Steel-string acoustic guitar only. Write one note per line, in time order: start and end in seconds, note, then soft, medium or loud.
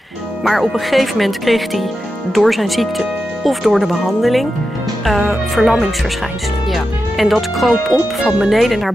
0.14 0.35 F3 soft
0.14 0.36 D#4 soft
0.14 0.36 G#4 soft
0.14 0.36 B4 soft
0.46 0.67 F3 medium
0.46 0.67 D#4 medium
0.46 0.67 G#4 medium
0.46 0.68 B4 medium
0.78 0.99 F3 soft
0.78 0.99 D#4 soft
0.78 0.99 G#4 soft
0.78 0.99 B4 soft
1.09 1.30 F3 medium
1.09 1.30 D#4 soft
1.09 1.30 G#4 soft
1.09 1.31 B4 medium
1.41 1.61 A#3 soft
1.41 1.62 D#4 soft
1.41 1.62 G#4 soft
1.41 1.62 C5 soft
1.72 1.92 A#3 medium
1.72 1.93 D#4 medium
1.72 1.93 G#4 medium
1.72 1.93 C5 medium
2.02 2.24 A#3 soft
2.02 2.24 D#4 soft
2.02 2.24 G#4 soft
2.02 2.25 C5 soft
2.34 2.55 A#3 medium
2.34 2.55 D#4 medium
2.34 2.55 G#4 medium
2.34 2.56 C5 medium
2.66 2.87 F3 soft
2.66 2.87 D#4 soft
2.66 2.87 G#4 soft
2.66 2.88 B4 soft
2.98 3.19 F3 medium
2.98 3.19 D#4 medium
2.98 3.19 G#4 medium
2.98 3.19 B4 medium
3.29 3.50 F3 soft
3.29 3.50 D#4 soft
3.29 3.51 G#4 soft
3.29 3.51 B4 soft
3.61 3.81 F3 medium
3.61 3.82 D#4 medium
3.61 3.82 G#4 medium
3.61 3.82 B4 medium
3.92 4.13 A#3 soft
3.92 4.13 D#4 soft
3.92 4.13 G#4 soft
3.92 4.14 C5 soft
4.24 4.44 A#3 medium
4.24 4.44 D#4 medium
4.24 4.44 G#4 medium
4.24 4.44 C5 medium
4.56 4.76 A#3 soft
4.56 4.76 D#4 soft
4.56 4.76 G#4 soft
4.56 4.76 C5 soft
4.87 5.07 A#3 soft
4.87 5.07 D#4 soft
4.87 5.07 G#4 medium
4.87 5.07 C5 medium
5.18 5.38 D#3 soft
5.18 5.38 F#3 soft
5.18 5.39 C#4 soft
5.18 5.39 F4 soft
5.50 5.70 D#3 medium
5.50 5.70 F#3 medium
5.50 5.70 C#4 medium
5.50 5.70 F4 medium
5.81 6.01 D#3 soft
5.81 6.01 F#3 soft
5.81 6.01 C#4 soft
5.81 6.02 F4 soft
6.11 6.32 D#3 soft
6.11 6.32 F#3 soft
6.11 6.32 C#4 medium
6.11 6.33 F4 medium
6.42 6.63 C3 soft
6.42 6.63 A#3 soft
6.42 6.63 D#4 soft
6.42 6.64 G4 soft
6.74 6.94 C3 medium
6.74 6.94 A#3 medium
6.74 6.94 D#4 medium
6.74 6.95 G4 medium
7.06 7.26 F3 soft
7.06 7.26 A3 soft
7.06 7.26 D#4 soft
7.06 7.27 F#4 medium
7.36 7.56 F3 soft
7.36 7.57 A3 soft
7.36 7.57 D#4 medium
7.36 7.57 F#4 medium
7.67 7.87 A#2 soft
7.67 7.88 G#3 soft
7.67 7.88 C#4 soft
7.67 7.88 F4 soft
7.99 8.19 A#2 medium
7.99 8.19 G#3 medium
7.99 8.19 C#4 medium
7.99 8.20 F4 medium
8.30 8.50 A#2 soft
8.30 8.51 G#3 soft
8.30 8.51 C#4 soft
8.30 8.52 F4 soft
8.62 8.82 A#2 medium
8.62 8.82 G#3 medium
8.62 8.82 C#4 soft
8.62 8.83 F4 soft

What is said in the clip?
Maar op een gegeven moment kreeg hij door zijn ziekte of door de behandeling uh, verlammingsverschijnselen. Ja. En dat kroop op van beneden naar